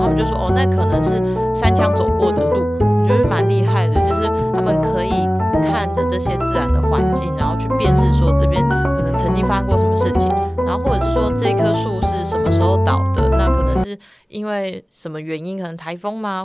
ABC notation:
X:1
M:4/4
L:1/8
Q:1/4=208
K:Em
V:1 name="Grand piano"
[^D,^D^d] [A,Aa]2 [F,Ff]2 [A,Aa] [D,Dd] [F,Ff]- | [F,Ff] [A,Aa]2 [F,Ff] [Ddd'] [A,Aa]2 [^G,^G^g] | [D,Dd] [B,Bb]2 [^G,^G^g]2 [B,Bb] [D,Dd] [=G,=G=g]- | [G,Gg] [A,Aa]2 [G,Gg] [Eee'] [A,Aa]2 [F,Ff] |
[^D,^D^d] [A,Aa]2 [F,Ff]2 [A,Aa] [D,Dd] [G,Gg]- | [G,Gg] [B,Bb]2 [G,Gg] [Eee'] [B,Bb]2 [A,Aa] | [F,Ff] [Ccc']2 [A,Aa]2 [Ccc'] [F,Ff] [^A,^A^a]- | [^A,^A^a] [^C^c^c']2 [A,Aa] [Fff'] [Ccc']2 [=A,=A=a] |
[F,Ff] [B,Bb]2 [A,Aa]2 [B,Bb] [F,Ff] [G,Gg] | z [B,Bb]2 [G,Gg] [Eee'] [B,Bb]2 [G,Gg] | [E,Ee] [A,Aa]2 [G,Gg]2 [A,Aa] [E,Ee] [A,Aa]- | [A,Aa] [Ccc']2 [A,Aa] [Eee'] [Ccc']2 [F,Ff] |]
V:2 name="Upright bass" clef=bass
B,,,3 F,,3 B,,,2- | B,,,3 F,,3 E,,2- | E,,3 ^G,,3 A,,2- | A,,3 E,,3 B,,,2- |
B,,,3 F,,3 E,,2- | E,,3 B,,,3 D,,2- | D,,3 A,,,3 ^C,,2- | ^C,,3 C,,3 B,,,2- |
B,,,3 F,,3 E,,2- | E,,3 B,,,3 A,,,2- | A,,,3 E,,3 F,,2- | F,,3 C,,3 B,,,2 |]